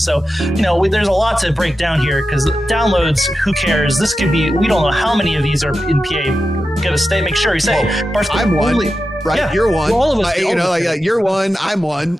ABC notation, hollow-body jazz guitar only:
X:1
M:4/4
L:1/8
Q:"Swing" 1/4=116
K:Bbdor
V:1 name="Hollow-body jazz guitar"
z [E,G,DF] z6 | z6 [A,C=D] z | [A,C=D]4- [A,CD] z3 | [E,G,DF] z4 z [A,C_GB] z |
[A,C=D]4- [A,CD] z3 |]